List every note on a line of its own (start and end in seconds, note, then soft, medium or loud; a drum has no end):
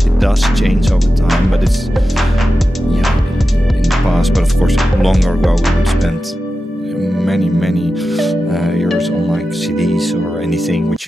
0.00 6.08 E1 medium
0.00 10.96 A3 medium
0.00 10.96 D4 medium
0.00 10.96 G4 medium
0.00 0.47 A4 medium
0.00 10.96 B4 medium
0.00 6.10 D5 medium
0.00 closed hi-hat soft
0.22 kick loud
0.36 closed hi-hat soft
0.44 clap loud
0.44 closed hi-hat medium
0.87 kick loud
0.87 closed hi-hat soft
1.01 closed hi-hat soft
1.31 clap loud
1.31 closed hi-hat medium
1.45 kick medium
1.53 low woodblock soft
1.66 kick loud
1.66 closed hi-hat soft
1.74 closed hi-hat medium
1.96 kick loud
1.96 low woodblock soft
2.10 closed hi-hat soft
2.18 clap loud
2.18 closed hi-hat medium
2.39 clap medium
2.61 kick loud
2.61 closed hi-hat medium
2.75 closed hi-hat medium
3.05 clap medium
3.05 closed hi-hat medium
3.19 kick medium
3.41 kick loud
3.41 closed hi-hat soft
3.48 closed hi-hat medium
3.70 kick medium
3.84 closed hi-hat soft
3.92 clap loud
3.92 closed hi-hat medium
4.35 kick loud
4.35 closed hi-hat medium
4.50 closed hi-hat medium
4.79 clap loud
4.79 closed hi-hat medium
4.93 kick medium
4.93 low woodblock soft
5.00 low woodblock soft
5.14 kick loud
5.14 closed hi-hat soft
5.22 closed hi-hat medium
5.44 kick loud
5.44 low woodblock medium
5.58 closed hi-hat medium
5.66 clap loud
5.66 closed hi-hat medium
5.88 clap medium
6.01 closed hi-hat soft
6.09 10.96 E3 medium
6.09 10.96 B4 medium
8.19 8.48 D5 medium
8.91 9.35 D5 medium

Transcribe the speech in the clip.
it does change over time, but it's, yeah, in, in the past, but of course, longer ago, we would spend many many uh, years on like CDs or anything, which